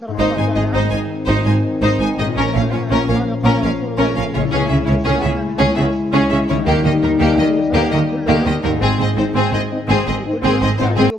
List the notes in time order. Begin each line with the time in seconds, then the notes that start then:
0.08 G#2 D#4
0.13 G#4 C5
0.19 G#1 G#2 D#3 C4 D#4 C5
0.37 G#1 G#2 D#4 C5 G#5
0.55 G#1 G#2 D#4 G#4 D#5
0.73 G#1 G#2 D#4 C5
0.90 G#1 G#2 D#4 C5 G#5
1.26 G#1 G#2 D#4 C5
1.45 G#1 G#2 D#4 C5 G#5
1.82 G#1 G#2 D#4 C5
2.00 G#1 G#2 D#4 C5 G#5
2.18 G#1 G#2 A#2 D#4 G#4 D#5
2.24 C#4
2.28 F4
2.33 A#1 A#2 F3 C#4 A#4
2.38 A#4
2.53 A#1 A#2 C#4 A#4 F5
2.70 A#1 A#2 C#4 F4 C#5
2.89 A#1 A#2 C#4 A#4
3.08 A#1 A#2 C#4 A#4 F5
3.44 A#1 A#2 C#4 A#4
3.62 A#1 A#2 C#4 A#4 F5
3.98 A#1 A#2 C#4 A#4
4.16 A#1 A#2 C#4 A#4 F5
4.35 A#1 A#2 C#3 C#4 F4 C#5
4.40 C#4
4.44 E4
4.49 G#3 C#4 G#4
4.53 C#2 C#3 E4
4.68 C#2 C#3 C#4 G#4 E5
4.86 C#2 C#3 C#4 E4 C#5
5.04 C#2 C#3 C#4 G#4
5.22 C#2 C#3 C#4 G#4 E5
5.59 C#2 C#3 C#4 G#4
5.76 C#2 C#3 C#4 G#4 E5
6.12 C#2 C#3 C#4 G#4
6.30 C#2 C#3 C#4 G#4 E5
6.48 C#2 C#3 D#3 C#4 E4 C#5
6.55 A#3
6.59 D#4
6.64 D#2 D#3 G3 A#3 D#4 G4
6.84 D#2 D#3 A#3 G4 D#5
7.02 D#2 D#3 A#3 D#4 A#4
7.19 D#2 D#3 A#3 G4
7.38 D#2 D#3 A#3 G4 D#5
7.73 D#2 D#3 A#3 G4
7.91 D#2 D#3 A#3 G4 D#5
8.27 D#2 D#3 A#3 G4
8.45 D#2 D#3 A#3 G4 D#5
8.62 D#2 G#2 D#3 A#3 D#4 A#4
8.68 C4
8.72 D#4
8.76 C4 G#4
8.81 G#1 G#2 C4 G#4
8.98 G#1 G#2 C4 G#4 D#5
9.16 G#1 G#2 C4 D#4 C5
9.34 G#1 G#2 C4 G#4
9.51 G#1 G#2 C4 G#4 D#5
9.71 C4 D#4
9.88 G#1 G#2 C4 G#4
10.07 G#1 G#2 C4 G#4 D#5
10.26 C4 D#4
10.43 G#1 G#2 C4 G#4
10.61 G#1 G#2 C4 G#4 D#5
10.78 G#1 G#2 C4 D#4 C5
10.84 C4
10.89 F4
10.93 G#1 G#2 C4 G#4
10.99 C4